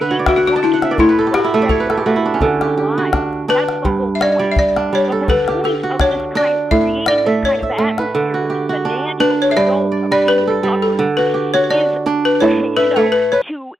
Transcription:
Already playing: kora D3 D4 A4 E5 F#5, balafon A4
0.01 kora B4
0.11 kora F#4 C#5
0.19 kora D5
0.26 balafon F#4, kora E5, calabash thump, calabash click
0.36 balafon F#4, kora F#5
0.46 balafon F#4, kora G5, calabash click
0.56 kora A5
0.63 kora D4 G5, balafon E4
0.74 kora F#5
0.82 kora E5, calabash click
0.91 kora D5
0.98 kora A2 C#5, balafon E4, calabash thump
1.09 kora B4
1.19 kora A4
1.27 kora G4
1.34 kora F#4, balafon G4, calabash click
1.44 kora E4
1.54 kora A3 E5
1.62 kora D5
1.69 balafon A4, kora C#5, calabash thump
1.80 kora B4
1.90 kora A4, calabash click
1.97 kora G4
2.06 kora A3 F#4
2.16 kora E4
2.26 kora D4
2.34 kora C#4
2.41 kora D3, calabash thump
2.61 kora G4, calabash click
2.77 kora G4
2.98 kora F#4
3.13 kora D4, calabash thump, calabash click
3.33 calabash click
3.48 kora D4, balafon B4
3.69 calabash click
3.85 kora G2, calabash thump
4.15 balafon E5
4.21 kora C#5, balafon D5, calabash click
4.39 kora G3 D5
4.52 balafon E5
4.56 balafon D5, calabash thump
4.76 kora D4, calabash click
4.93 kora G3, balafon C#5
5.12 kora A4, calabash click
5.28 kora D3, balafon B4, calabash thump, calabash click
5.48 kora G4, calabash click
5.64 kora G4, balafon A4, calabash click
5.83 kora F#4, calabash click
6.00 kora D4, balafon C#5, calabash thump, calabash click
6.20 calabash click
6.35 kora D4, balafon D5
6.71 kora A2, balafon E5, calabash thump, calabash click
7.06 kora D5, balafon D5, calabash click
7.26 kora A3 E5
7.43 balafon C#5, calabash thump
7.62 kora E5, calabash thump
7.78 kora A3, calabash click
7.98 kora B4, calabash click
8.15 kora D3
8.34 kora F#4
8.50 kora G4
8.69 kora F#4
8.85 kora D4
9.20 kora D4, balafon B4
9.42 balafon C#5
9.51 balafon E5
9.56 kora G2 G5, balafon D5
9.92 kora D5
10.11 kora G3 B4, balafon D5
10.28 balafon B4
10.47 kora A4
10.63 kora G3
10.82 balafon A4
10.99 kora D3
11.17 kora F#4, balafon B4
11.34 kora G4
11.54 kora F#4, balafon C#5
11.70 kora D4, balafon D5
12.06 kora D4
12.25 balafon B4
12.40 kora A2 A5, balafon C#5
12.77 balafon B4, kora E5
12.96 kora A3 C#5, balafon A4
13.12 balafon B4
13.32 kora B4, balafon C#5

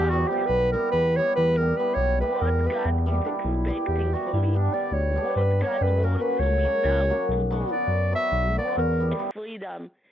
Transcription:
Already playing: analog synth bass E2, clarinet G4
0.10 hammered dulcimer G3 B3 E4 G4, clarinet F#4
0.28 hammered dulcimer G3 B3 E4, clarinet G4
0.33 hammered dulcimer G4
0.46 analog synth bass B1, clarinet B4
0.72 hammered dulcimer G3 B3 E4 G4, clarinet A#4
0.92 analog synth bass E2, clarinet B4
1.17 hammered dulcimer G3 B3 E4, clarinet C#5
1.21 hammered dulcimer G4
1.36 analog synth bass E2, clarinet B4
1.57 hammered dulcimer G3 B3, clarinet A#4
1.62 hammered dulcimer E4 G4
1.77 hammered dulcimer G3 B3 E4 G4, clarinet B4
1.95 analog synth bass B1, clarinet C#5
2.21 hammered dulcimer G3 B3 E4 G4, clarinet B4
2.41 analog synth bass E2, clarinet A#4
2.64 hammered dulcimer G3 B3 E4 G4, clarinet B4
2.85 analog synth bass E2
3.06 hammered dulcimer G3 B3 E4 G4
3.25 hammered dulcimer G3 B3 E4 G4, clarinet D4
3.44 analog synth bass B1, clarinet E4
3.68 hammered dulcimer G3 B3 E4 G4
3.87 analog synth bass E2, clarinet G4
4.13 hammered dulcimer G3 B3 E4 G4, clarinet F#4
4.33 analog synth bass G2, clarinet E4
4.53 hammered dulcimer G3 B3 D4 G4, clarinet D4
4.72 hammered dulcimer G3 B3 D4 G4, clarinet D5
4.91 analog synth bass D2, clarinet C#5
5.16 hammered dulcimer G3 B3 D4 G4
5.36 analog synth bass G2, clarinet B4
5.59 hammered dulcimer G3 B3 D4 G4, clarinet C#5
5.81 analog synth bass F#2, clarinet B4
6.03 hammered dulcimer F#3 A#3 C#4 F#4, clarinet A#4
6.20 hammered dulcimer F#3 A#3 C#4 F#4, clarinet B4
6.39 analog synth bass C#2, clarinet C#5
6.63 hammered dulcimer F#3 A#3 C#4 F#4
6.84 analog synth bass C#2
7.10 hammered dulcimer F#3 A#3 C#4 F#4
7.29 analog synth bass B1
7.50 hammered dulcimer F#3 B3 D4 F#4
7.68 hammered dulcimer F#3 B3 D4 F#4, clarinet D5
7.88 analog synth bass F#2
8.11 hammered dulcimer F#3 B3 D4 F#4
8.16 clarinet E5
8.32 analog synth bass B1
8.57 hammered dulcimer F#3 B3 D4 F#4, clarinet D5
8.77 analog synth bass E2, clarinet A#4
9.00 hammered dulcimer G3 B3 E4 G4
9.19 hammered dulcimer G3 B3 E4 G4

